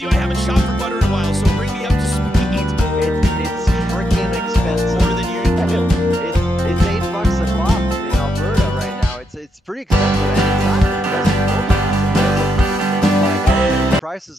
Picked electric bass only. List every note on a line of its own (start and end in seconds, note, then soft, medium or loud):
0.12 0.78 C2 medium
1.01 1.68 G1 medium
1.90 2.23 D2 loud
2.35 2.54 B1 medium
2.55 2.75 D2 medium
2.79 3.46 D#2 medium
3.67 4.34 A#1 loud
4.56 5.23 A#1 medium
5.45 6.12 F2 medium
6.35 7.02 F1 medium
7.24 7.91 C2 loud
8.13 8.80 G1 medium
9.91 10.08 G1 loud
10.14 10.81 G1 medium
11.25 11.58 G1 medium
11.70 11.86 G1 loud
11.91 12.58 G1 medium
13.03 13.36 G2 medium
13.47 13.64 C2 loud
13.69 13.99 C2 medium